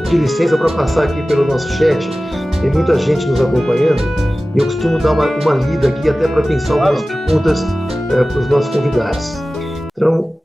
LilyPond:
<<
  \new Staff \with { instrumentName = "Alto saxophone" } { \time 4/4 \key a \major \tempo 4 = 145 e'8 gis'8 fis'8 e'4. e'8 fis'8~ | fis'8 e'4 d'4 bis8 d'8 f'8~ | f'8 gis'4 b'4 r8 eis'8 fis'8 | e'8 d'4 cis'4 d'8 e'8 fis'8 |
e'8 gis'8 fis'8 e'4. f'8 fis'8~ | fis'8 e'4 d'4 cis'8 e'4 | }
  \new Staff \with { instrumentName = "Nylon-string guitar" } { \time 4/4 \key a \major << { <cis' gis' b'>8 <cis' gis' b'>4. <cis' gis' b'>8 r8 <cis' gis' b'>4 | <fis bis e'>8 <fis bis e'>4 <fis bis e'>4. <fis bis e'>8 r8 | <eis b d'>8 <eis b d'>4. <eis b d'>4 r8 <a e' gis'>8~ | <a e' gis'>8 <a e' gis'>4 <a e' gis'>4. <a e' gis'>4 |
<a d' e'>8 <a d' e'>4. <a d' e'>4 <d' a' c''>8 <cis' gis' b'>8~ | <cis' gis' b'>8 <cis' gis' b'>4 <gis' b'>4. <cis' gis' b'>4 | } \\ { a2 e2 | gis,2 gis,2 | cis2 gis,2 | r2 cis2 |
b,2 fis4 r4 | a2 e2 | } >> }
  \new Staff \with { instrumentName = "Upright bass" } { \clef bass \time 4/4 \key a \major a,,8 r4 e,8 e,8 e,4. | gis,,8 r4 e,8 e,8 e,4. | cis,8 r4 gis,,8 gis,,8 gis,,4. | cis,8 r4 cis,8 cis,8 cis,4. |
b,,8 r4 fis,8 fis,8 fis,8 bes,,4 | a,,8 r4 e,8 e,8 e,4. | }
  \new DrumStaff \with { instrumentName = "Drums" } \drummode { \time 4/4 <hh bd ss>8 hh8 hh8 <hh bd ss>8 <hh bd>8 hh8 <hh ss>8 <hh bd>8 | <hh bd>8 hh8 <hh ss>8 <hh bd>8 <hh bd ss>8 hh8 hh8 <hh bd>8 | <hh bd ss>8 hh8 hh8 <hh bd ss>8 <hh bd>8 hh8 <hh ss>8 <hh bd>8 | <hh bd>8 hh8 <hh ss>8 <hh bd>8 <hh bd ss>8 hh8 hh8 <hh bd>8 |
<hh bd ss>8 hh8 hh8 <hh bd ss>8 <hh bd>8 hh8 <hh ss>8 <hh bd>8 | <hh bd>8 hh8 <hh ss>8 <hh bd>8 <hh bd ss>8 hh8 hh8 <hh bd>8 | }
>>